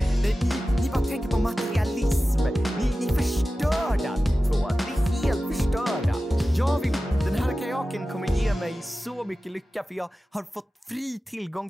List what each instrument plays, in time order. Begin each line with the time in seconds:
Already playing: analog synth bass F#1, analog synth pad F#3 A#3 F4, fm electric piano A#4 C#5
0.15 shaker
0.24 closed hi-hat, tambourine
0.41 kick, closed hi-hat, shaker
0.51 snare, clap, closed hi-hat, tambourine, shaker
0.68 analog synth bass G#1, shaker
0.77 kick, open hi-hat, shaker
0.95 analog synth bass F#1, fm electric piano C#4 F4 G#4 A#4, kick, closed hi-hat, shaker
1.04 closed hi-hat, tambourine, shaker
1.22 analog synth bass F#1, shaker
1.31 analog synth bass F#1, fm electric piano C#4 F4 G#4 A#4, kick, closed hi-hat, tambourine, shaker
1.48 closed hi-hat, shaker
1.58 fm electric piano C#4 F4 G#4 A#4, snare, clap, closed hi-hat, tambourine, shaker
1.75 analog synth bass F#2, kick, shaker
1.85 fm electric piano C#4 F4 G#4 A#4, open hi-hat, tambourine, shaker
2.02 analog synth bass G1, fm electric piano C#4 F4 G#4 A#4, closed hi-hat, shaker
2.11 analog synth bass G#1, analog synth pad F#3 B3 G#4, kick, closed hi-hat, tambourine, shaker
2.29 shaker
2.38 fm electric piano B3 D#4 F#4 A#4, closed hi-hat, tambourine
2.55 kick, closed hi-hat, shaker
2.65 snare, clap, closed hi-hat, tambourine, shaker
2.82 analog synth bass F#1, shaker
2.92 open hi-hat, shaker
3.09 analog synth bass G#1, kick, closed hi-hat, shaker
3.18 analog synth bass A#1, fm electric piano B3 D#4 F#4 A#4, kick, closed hi-hat, tambourine, shaker
3.36 analog synth bass A#1, shaker
3.45 closed hi-hat, tambourine, shaker
3.62 analog synth bass A#1, kick, closed hi-hat, shaker
3.72 analog synth bass G#1, fm electric piano G#5, snare, clap, closed hi-hat, tambourine, shaker
3.90 analog synth bass G#1, shaker
3.99 fm electric piano B3 D#4 F#4 A#4 D#5, open hi-hat, tambourine, shaker
4.16 analog synth bass F1, closed hi-hat, shaker
4.26 analog synth bass F#1, analog synth pad F#3 A#3 F4, kick, closed hi-hat, tambourine, shaker
4.44 shaker
4.53 closed hi-hat, tambourine
4.70 kick, closed hi-hat, shaker
4.79 snare, clap, closed hi-hat, tambourine, shaker
4.97 analog synth bass G#1, shaker
5.06 kick, open hi-hat, shaker
5.23 analog synth bass F#1, fm electric piano C#4 F4 G#4 A#4, kick, closed hi-hat, shaker
5.33 closed hi-hat, tambourine, shaker
5.50 analog synth bass F#1, shaker
5.59 analog synth bass F#1, fm electric piano C#4 F4 G#4 A#4, kick, closed hi-hat, tambourine, shaker
5.77 closed hi-hat, shaker
5.86 fm electric piano C#4 F4 G#4 A#4, snare, clap, closed hi-hat, tambourine, shaker
6.04 analog synth bass F#2, kick, shaker
6.13 fm electric piano C#4 F4 G#4 A#4, open hi-hat, tambourine, shaker
6.30 analog synth bass D2, fm electric piano C#4 F4 G#4 A#4, closed hi-hat, shaker
6.40 analog synth bass D#2, analog synth pad C#3 F#3 D#4, kick, closed hi-hat, tambourine, shaker
6.58 shaker
6.66 fm electric piano C#4 F4 F#4 A#4, closed hi-hat, tambourine
6.84 kick, closed hi-hat, shaker
6.94 snare, clap, closed hi-hat, tambourine, shaker
7.11 analog synth bass C#2, shaker
7.21 fm electric piano A#5, kick, open hi-hat, shaker
7.38 analog synth bass D#2, kick, closed hi-hat, shaker
7.47 fm electric piano C#4 F4 F#4 A#4 G#5
7.74 fm electric piano F#5
8.01 fm electric piano F5
8.28 analog synth bass F#1, analog synth pad A#2 F#3 F4, fm electric piano C#4 F4 G#4 A#4, kick, crash, shaker